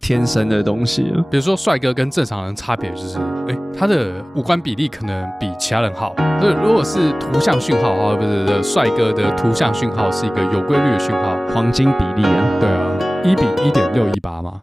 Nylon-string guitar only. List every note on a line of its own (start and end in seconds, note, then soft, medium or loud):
6.96 7.34 F#4 medium
7.34 7.52 A#4 medium
7.52 7.57 B4 medium
7.71 8.47 A#4 medium
8.47 8.85 G#4 medium
8.85 10.32 A#4 medium
13.01 13.35 F#4 medium
13.38 13.57 A#4 medium
13.57 13.75 B4 medium
13.75 13.85 C#5 medium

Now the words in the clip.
天生的东西啊。比如说帅哥跟正常人差别就是，诶，他的。五官比例可能比其他人好，所以如果是图像讯号哈，不是的，帅哥的图像讯号是一个有规律的讯号，黄金比例啊，对啊。一比一点六一八嘛？